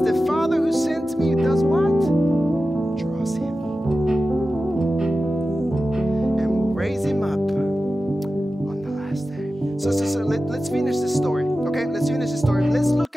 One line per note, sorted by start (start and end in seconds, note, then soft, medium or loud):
0.00 1.15 E2 soft
0.00 0.30 G3 soft
0.00 0.74 C4 soft
0.00 0.08 E4 soft
0.00 0.30 F#4 medium
0.08 0.43 E4 soft
0.30 0.65 G3 soft
0.30 0.90 E4 medium
0.51 0.87 E4 soft
0.74 1.10 C4 soft
0.96 1.19 E4 soft
1.19 3.82 E2 soft
1.19 2.08 G4 medium
1.41 1.77 A3 soft
1.64 1.99 C#4 soft
1.85 2.21 A3 soft
2.06 2.44 E3 soft
2.06 2.53 D4 medium
2.31 2.66 A3 soft
2.51 2.89 C#4 soft
2.51 2.97 E4 soft
2.75 3.11 A3 soft
2.98 3.33 E3 soft
3.19 3.55 A3 soft
3.41 3.77 C#4 soft
3.63 3.85 A3 soft
3.85 4.72 D2 soft
3.85 4.39 F#4 medium
4.08 4.43 A3 soft
4.30 4.66 C4 soft
4.38 4.47 G4 soft
4.46 4.57 F#4 soft
4.52 4.75 A3 soft
4.52 4.66 E4 soft
4.64 4.75 F#4 soft
4.74 5.69 E2 soft
4.74 5.62 E4 medium
5.00 5.38 G3 soft
5.23 5.62 B3 soft
5.48 5.72 G3 soft
5.61 5.72 B3 soft
5.71 6.73 D2 soft
5.71 6.75 A3 soft
5.97 6.38 F#3 soft
6.22 6.65 C4 soft
6.49 6.76 F#3 soft
6.76 9.79 G2 soft
6.76 8.81 G3 soft
7.04 7.46 D3 soft
7.30 7.72 G3 soft
7.56 7.98 D3 soft
7.83 8.24 B3 soft
8.08 8.49 D3 soft
8.35 8.76 G3 soft
8.60 9.00 D3 soft
8.85 9.26 B3 soft
9.11 9.51 D3 soft
9.37 9.75 G3 soft
9.61 9.83 D3 soft
9.83 12.38 G2 soft
9.83 10.27 D4 medium
10.26 10.96 D3 soft
10.26 10.72 E4 soft
10.70 11.40 B3 soft
10.70 11.57 F#4 medium
11.14 11.83 D3 soft
11.56 12.26 B3 soft
11.56 12.42 E4 medium
12.01 12.43 D3 soft
12.43 13.05 B1 soft
12.43 13.05 D4 medium
12.86 13.05 B2 soft